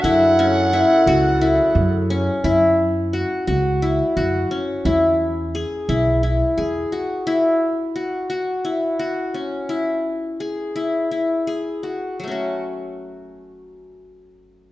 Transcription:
X:1
M:7/8
L:1/8
Q:1/4=87
K:F#m
V:1 name="Soprano saxophone"
f6 z | z6 z | z6 z | z6 z |
z6 z | z6 z |]
V:2 name="Woodwind section"
[F,EGA]6- [F,EGA] | z6 z | z6 z | z6 z |
z6 z | z6 z |]
V:3 name="Qanun"
E C E F E2 C | E2 F F E F C | E2 G E E G F | E2 F F E F C |
E2 G E E G F | [F,A,CF]6- [F,A,CF] |]
V:4 name="Upright bass" clef=bass
F,,3 C,,2 F,,2 | F,,3 C,,2 F,, z | E,,3 B,,,2 E,, z | z6 z |
z6 z | z6 z |]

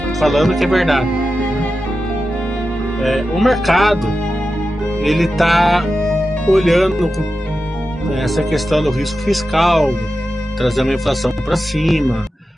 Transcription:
X:1
M:4/4
L:1/16
Q:1/4=57
K:Ab
V:1 name="Marimba"
F c f f F f c f F f f f F A A c | A a b b A b a b A b b b A e e a | z16 |]
V:2 name="Violin"
F4 A4 G2 F2 F2 G2 | A4 c2 B2 e2 d2 c2 B2 | c16 |]
V:3 name="Felt piano"
A,, A, C F g F A, C A,, A, C F G F A, C | A,, E, B, E A E E, B, A,, E, B, E A E E, B, | [A,,A,CEAe]16 |]
V:4 name="Cello"
C8 B,8 | A,12- A,2 z2 | A,16 |]
V:5 name="Sub bass" clef=bass
A,,,16 | A,,,16 | A,,,16 |]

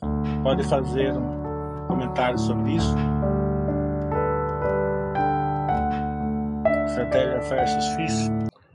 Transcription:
X:1
M:3/4
L:1/8
Q:1/4=65
K:D
V:1 name="Grand piano"
z6 | z3 A B g | f2 e d f2 |]
V:2 name="Grand piano" clef=bass
D,, F, D A F, A,, | D,, G, D B G, D, | D,, A, D A A, A,, |]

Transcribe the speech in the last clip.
Pode fazer um comentários sobre isso? Estratégia versus FIIs?